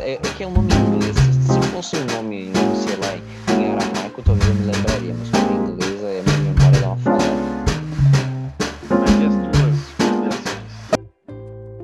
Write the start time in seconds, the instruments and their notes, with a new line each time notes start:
0.23 brush sweep, snare
0.55 upright bass G#2
0.69 upright bass G#2, grand piano F3 G#3 C4 D#4 G4, snare
1.00 snare
1.15 upright bass C3, brush sweep, snare
1.49 grand piano F3 G#3 C4 D#4 G4
1.61 snare
1.93 snare
2.08 brush sweep, snare
2.54 grand piano G#3 A#3 C#4 E4 F#4, snare
2.86 snare
3.02 brush sweep, snare
3.47 grand piano G#3 A#3 C#4 E4 F#4, snare
3.79 snare
3.94 brush sweep, snare
4.26 upright bass G2
4.40 upright bass G2, snare
4.72 snare
4.87 upright bass A#2, brush sweep, snare
5.33 grand piano G#3 A#3 C4 D#4 G4, snare
5.80 brush sweep, snare
6.26 upright bass D3, snare
6.57 upright bass C#3, snare
6.73 upright bass B2, brush sweep, snare
7.06 grand piano G#3 B3 C#4 D4 F4
7.19 snare
7.66 upright bass D#3, brush sweep, snare
7.98 upright bass C#3
8.13 upright bass C3, snare
8.60 brush sweep, snare
8.90 grand piano G#3 A#3 C4 C#4 F4
9.06 upright bass G#3, snare
9.37 upright bass F#3
9.53 upright bass D3, brush sweep, snare
9.99 grand piano G#3 A#3 B3 D4 F4, snare
10.30 snare
10.45 brush sweep, snare